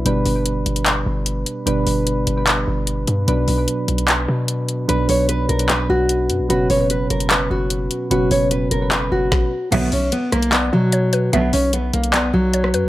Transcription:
<<
  \new Staff \with { instrumentName = "Synth pluck" } { \time 4/4 \key b \minor \tempo 4 = 149 r1 | r1 | r1 | r1 |
r1 | r1 | e''2 d''4 cis''8 b'8 | e''2 d''4 cis''8 b'8 | }
  \new Staff \with { instrumentName = "Nylon-string guitar" } { \time 4/4 \key b \minor r1 | r1 | r1 | b'8 cis''8 b'8 ais'8 b'8 fis'4. |
fis'8 cis''8 b'8 ais'8 b'8 fis'4. | fis'8 cis''8 b'8 ais'8 b'8 fis'4. | b8 cis'8 b8 ais8 b8 fis4. | b8 cis'8 b8 ais8 b8 fis4. | }
  \new Staff \with { instrumentName = "Synth keys" } { \time 4/4 \key b \minor <b, g d' b'>8. <b, g d' b'>4.~ <b, g d' b'>16 r4. | <b, g d' b'>4. r16 <b, g d' b'>4.~ <b, g d' b'>16 r8 | <b, fis d' b'>8. <b, fis d' b'>4.~ <b, fis d' b'>16 r4. | <b, fis d' b'>4. r16 <b, fis d' b'>4.~ <b, fis d' b'>16 r8 |
<b, fis cis' b'>8. <b, fis cis' b'>4.~ <b, fis cis' b'>16 r4. | <b, fis cis' b'>4. r16 <b, fis cis' b'>4.~ <b, fis cis' b'>16 r8 | r1 | r1 | }
  \new Staff \with { instrumentName = "String section" } { \clef bass \time 4/4 \key b \minor r1 | r1 | r1 | r1 |
r1 | r1 | <d, b, fis>8 r2. r8 | <d, b, fis>8 r2. r8 | }
  \new Staff \with { instrumentName = "808-style bass" } { \clef bass \time 4/4 \key b \minor g,,8 g,,4 g,,4 g,,4 r8 | g,,8 g,,4 g,,4 g,,4 g,8 | b,,8 b,,8 r8 b,,4 b,4. | b,,8 b,,4 b,,4 b,,4 fis,16 b,,16 |
fis,,8 fis,,4 fis,,4 fis,,4 r8 | fis,,8 fis,,4 fis,,4 fis,,8 r4 | b,,8 b,,8 r8 b,,4 b,4. | b,,8 b,,4 b,,4 b,,4 fis,16 b,,16 | }
  \new DrumStaff \with { instrumentName = "Drums" } \drummode { \time 4/4 hh8 hho8 hh8 hh16 hh16 <hc hh>4 hh8 hh8 | hh8 hho8 hh8 hh8 <hc hh>4 hh8 hh8 | hh8 hho8 hh8 hh16 hh16 <hc hh>4 hh8 hh8 | hh8 hho8 hh8 hh16 hh16 <hc hh>4 hh8 hh8 |
hh8 hho8 hh8 hh16 hh16 <hc hh>4 hh8 hh8 | hh8 hho8 hh8 hh8 <hc hh>4 <bd sn>4 | <cymc hh>8 hho8 hh8 <hh ss>16 hh16 <hc hh>4 hh8 hh8 | hh8 hho8 hh8 hh16 hh16 <hc hh>4 hh16 ss16 hh8 | }
>>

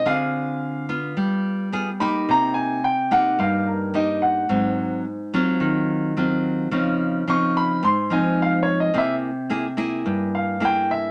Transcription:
<<
  \new Staff \with { instrumentName = "Grand piano" } { \time 4/4 \key c \phrygian \tempo 4 = 108 f''4. r2 b''8 | bes''8 aes''8 g''8 ges''8 f''8 bes'8 ees''8 ges''8~ | ges''4 r2. | r4 des'''8 b''8 c'''8 aes''8 \tuplet 3/2 { f''8 des''8 ees''8 } |
e''8 r2 f''8 g''8 e''8 | }
  \new Staff \with { instrumentName = "Nylon-string guitar" } { \time 4/4 \key c \phrygian << { <c' f' aes'>4. <b f'>4. <b f' aes'>8 <bes ees' g'>8~ | <bes ees' g'>4 r8 <bes ees' g'>4. <bes ees' g'>4 | <ges c'>4 r8 <ges c' f'>4. <ges c' f'>4 | <f c' ees'>4 <f c' ees'>4 r8 <f c' ees'>4. |
<bes e' aes'>8 r8 <bes e' aes'>8 <bes e' aes'>4. <bes e' aes'>4 | } \\ { d2 g2 | c2 g,2 | aes,2 ees2 | des2 aes,2 |
c2 g,2 | } >> }
>>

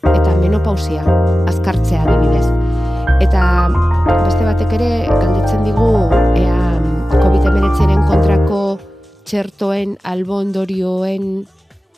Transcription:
<<
  \new Staff \with { instrumentName = "Upright piano" } { \time 6/8 \key ees \major \tempo 4. = 59 << { r2. | r4. g'''8 f'''16 ees'''16 c'''16 bes''16~ | bes''16 r4. r16 g''8 a''16 f''16~ | f''16 r4. r16 f'''16 d'''16 bes''16 aes''16~ |
aes''16 r2 r8. | } \\ { <ees' g' bes' c'' f''>4 r8 <ees' g' bes' c'' f''>4 r8 | <ees' f' aes' bes' f''>4 r2 | <ees' f' a' c'' f''>4 r8 <ees' f' a' c'' d''>4 r8 | <c' d' aes' bes' c'' f''>4 r8 <d' aes' bes' c'' ges'' g''>4 r8 |
<ees' g' bes' c'' f''>8 r2 r8 | } >> }
  \new Staff \with { instrumentName = "Upright piano" } { \clef bass \time 6/8 \key ees \major ees4. r4. | bes,4. r4. | r2. | bes,4. r4. |
ees,8 r2 r8 | }
  \new Staff \with { instrumentName = "Fingered electric bass" } { \clef bass \time 6/8 \key ees \major ees,4. f,4 a,,8 | bes,,4. c,4 fes,,8 | f,,4. g,,4 a,,8 | bes,,4. c,4 d,8 |
ees,8 r2 r8 | }
>>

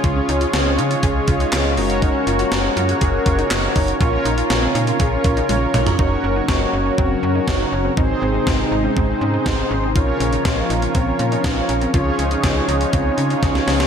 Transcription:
<<
  \new Staff \with { instrumentName = "Analog polysynth" } { \time 4/4 \key ges \lydian \tempo 4 = 121 <des' f' aes' des''>2.~ <des' f' aes' des''>8 <des' ges' bes' des''>8~ | <des' ges' bes' des''>1 | <des' f' bes' des''>1 | <des' ges' bes' des''>1 |
<c' ees' aes' c''>1 | <des' f' bes' des''>1 | <des' f' aes' des''>1 | }
  \new Staff \with { instrumentName = "Synth pluck" } { \time 4/4 \key ges \lydian f'16 des'16 ees'16 f'8 c'16 ees'16 f'16 aes'8 f'16 ees'16 f'8 ees'8 | ees'16 des'16 f'16 ges'8 des'16 f'16 ges'16 aes'8 f'16 ees'16 f'8 ees'8 | f'16 des'16 ees'16 f'8 c'16 ees'16 f'16 aes'8 f'16 ees'16 f'8 ees'8 | ees'8 des'16 ees'16 f'8 ees'16 des'16 c'8 des'16 ees'16 ees'8 des'16 c'16 |
ees'8 c'16 ees'16 f'8 ees'16 des'16 c'8 des'16 ees'16 ees'8 des'16 c'16 | f'8 des'16 ees'16 f'8 ees'16 des'16 c'8 des'16 ees'16 ees'8 des'16 c'16 | f'8 des'16 ees'16 f'8 ees'16 des'16 c'8 des'16 ees'16 ees'8 des'16 c'16 | }
  \new Staff \with { instrumentName = "Analog synth pad" } { \time 4/4 \key ges \lydian << { <des' f'>2.~ <des' f'>8 <bes ges'>8~ | <bes ges'>1 | <des' f'>1 | <bes ges'>1 |
<aes ees'>1 | <bes f'>1 | <aes ees'>1 | } \\ { <des aes>1~ | <des aes>1 | des1 | <des ges>1 |
<c ees>1 | <des f>1~ | <des f>1 | } >> }
  \new Staff \with { instrumentName = "FM bass" } { \clef bass \time 4/4 \key ges \lydian des,8 des,8 des,8 des8 des,8 des,8 des,8 ges,,8~ | ges,,8 ges,,8 ges,,8 ges,8 ges,,8 ges,,8 ges,,8 ges,,8 | bes,,8 bes,,8 bes,,8 bes,8 bes,,8 bes,,8 bes,,8 bes,,8 | ges,,8 ges,,8 ges,,8 ges,,8 ges,,8 ges,8 ges,,8 ges,,8 |
aes,,8 aes,,8 aes,,8 aes,,8 aes,,8 aes,8 aes,,8 aes,,8 | bes,,8 bes,,8 bes,,8 bes,,8 bes,,8 bes,8 bes,,8 bes,,8 | des,8 des,8 des,8 des,8 des,8 des8 des,8 des,8 | }
  \new DrumStaff \with { instrumentName = "Drums" } \drummode { \time 4/4 <hh bd>8 hh16 hh16 <hh sn>8 hh16 hh16 <hh bd>8 <hh bd>16 hh16 <hc hh sn>8 hho16 hh16 | <hh bd>8 hh16 hh16 <hh sn>8 hh16 hh16 <hh bd>8 <hh bd>16 hh16 <hc hh sn>8 <hho bd>16 hh16 | <hh bd>8 hh16 hh16 <hh sn>8 hh16 hh16 <hh bd>8 <hh bd>16 hh16 <hh tommh>8 <hh toml>16 <hh tomfh>16 | bd4 <bd sn>4 bd4 <bd sn>4 |
bd4 <bd sn>4 bd4 <bd sn>4 | <hh bd>8 hh16 hh16 <hh bd sn>8 hh16 hh16 <hh bd>8 hh16 hh16 <hh bd sn>8 hh16 hh16 | <hh bd>8 hh16 hh16 <hh bd sn>8 hh16 hh16 <hh bd>8 hh16 hh16 <hh bd sn>16 sn16 <hho sn>16 <hh sn>16 | }
>>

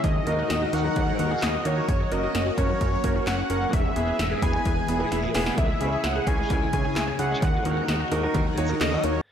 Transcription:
<<
  \new Staff \with { instrumentName = "Analog synth lead" } { \time 4/4 \key dis \phrygian \tempo 4 = 130 dis''4. fis''4. dis''8 cis''8~ | cis''8 dis''4 cis''4. fis''8 fis''8 | e''4. gis''2 r8 | e''4 fis''8 gis''4 gis''4 fis''8~ |
fis''4. r4. dis''8 cis''8 | }
  \new Staff \with { instrumentName = "Grand piano" } { \time 4/4 \key dis \phrygian << { r1 | r1 | r2. e''8 fis''8 | r1 |
r1 | } \\ { r8 <dis' fis' ais'>8 r8 <dis' fis' ais'>16 <dis' fis' ais'>8 r16 <dis' fis' ais'>16 <dis' fis' gis'>8 r16 <dis' fis' ais'>8 | r8 <cis' fis' ais'>8 r8 <cis' fis' ais'>16 <cis' fis' ais'>8 r16 <cis' fis' ais'>16 <cis' fis' ais'>8 r16 <cis' fis' ais'>8 | r8 <b e' gis'>8 r8 <b e' gis'>16 <b e' gis'>8 r16 <b e' gis'>16 <b e' gis'>8 r16 <b e' gis'>8 | r8 <cis' e' gis'>8 r8 <cis' e' gis'>16 <cis' e' gis'>8 r16 <cis' e' gis'>16 <cis' e' gis'>8 r16 <cis' e' gis'>8 |
r8 <dis' fis' ais'>8 r8 <dis' fis' ais'>16 <dis' fis' ais'>8 r16 <dis' fis' cis''>16 <dis' fis' ais'>8 r16 <dis' fis' ais'>8 | } >> }
  \new Staff \with { instrumentName = "String machine" } { \time 4/4 \key dis \phrygian << { <dis dis' ais'>1 | ais1 | <e e' b'>1 | <cis cis'>1 |
<dis dis' ais'>1 | } \\ { fis'1 | cis'1 | gis'1~ | gis'1 |
fis'1 | } >> }
  \new Staff \with { instrumentName = "Synth arpeggio sound" } { \time 4/4 \key dis \phrygian dis16 fis16 ais16 fis'16 dis''16 fis'16 ais16 fis16 dis16 fis16 ais16 fis'16 dis''16 fis'16 ais16 fis16 | cis16 fis16 ais16 fis'16 cis''16 fis'16 ais16 fis16 cis16 fis16 ais16 fis'16 cis''16 fis'16 ais16 fis16 | e16 gis16 b16 gis'16 e''16 gis'16 b16 gis16 e16 gis16 b16 gis'16 e''16 gis'16 b16 gis16 | e16 gis16 cis'16 gis'16 e''16 gis'16 cis'16 gis16 e16 gis16 cis'16 gis'16 e''16 gis'16 cis'16 gis16 |
dis16 fis16 ais16 fis'16 dis''16 fis'16 ais16 fis16 dis16 fis16 ais16 fis'16 dis''16 fis'16 ais16 fis16 | }
  \new Staff \with { instrumentName = "Analog synth bass" } { \clef bass \time 4/4 \key dis \phrygian dis,8 dis,8 dis,8 dis,8 dis,8 dis,8 dis,8 dis,8 | fis,,8 fis,,8 fis,,8 fis,,8 fis,,8 fis,,8 fis,,8 fis,,8 | e,,8 e,,8 e,,8 e,,8 e,,8 e,,8 e,,8 e,,8 | cis,8 cis,8 cis,8 cis,8 cis,8 cis,8 cis,8 cis,8 |
dis,8 dis,8 dis,8 dis,8 dis,8 dis,8 dis,8 dis,8 | }
  \new DrumStaff \with { instrumentName = "Drums" } \drummode { \time 4/4 <hh bd>8 hh8 <hh sn>8 hh8 <hh bd>8 hh8 <hc hh sn>8 hh8 | <hh bd>8 hh8 <hh sn>8 <hh bd>8 <hh bd>8 <hh bd>8 <hc hh sn>8 hh8 | <hh bd>8 hh8 <hh sn>8 <hh bd>8 <hh bd>8 hh8 <hh sn>8 <hho sn>16 sn16 | <hh bd>8 hh8 <hh sn>8 <hh bd>8 <hh bd>8 <hh bd>8 <hc hh sn>8 hh8 |
<hh bd>8 hh8 <hh sn>8 hh8 <hh bd>8 hh8 <hc hh sn>8 hh8 | }
>>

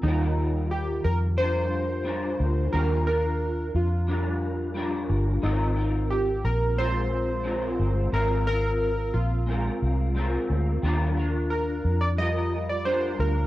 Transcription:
<<
  \new Staff \with { instrumentName = "Synth keys" } { \time 4/4 \key ees \major \tempo 4 = 89 ees'4 g'8 bes'8 c''2 | bes'8 bes'4 f'2 r8 | ees'4 g'8 bes'8 c''2 | bes'8 bes'4 f'2 r8 |
r4 bes'8. d''16 ees''8. d''16 c''8 bes'8 | }
  \new Staff \with { instrumentName = "Clean electric guitar" } { \time 4/4 \key ees \major <ees g f' bes'>2 <g d' f' bes'>4 <g d' f' bes'>4 | <ees g d' f' bes'>8 <d' f' bes'>4. <g d' f' bes'>4 <g d' f' bes'>4 | <aes c' f' bes'>8 <c' f' bes'>4. <aes c' f' bes'>4 <aes c' f' bes'>4 | <aes c' f' bes'>8 <c' f' bes'>4. <aes c' f' bes'>4 <aes c' f' bes'>4 |
<ees g d' f' bes'>8 <d' f' bes'>4. <g f' bes'>4 <g d' f' bes'>4 | }
  \new Staff \with { instrumentName = "Fingered electric bass" } { \clef bass \time 4/4 \key ees \major ees,4. f,2 d,8 | ees,4. f,2 g,,8 | aes,,4. bes,,2 g,,8 | aes,,4. bes,,4 c,4 d,8 |
ees,4. f,2 d,8 | }
>>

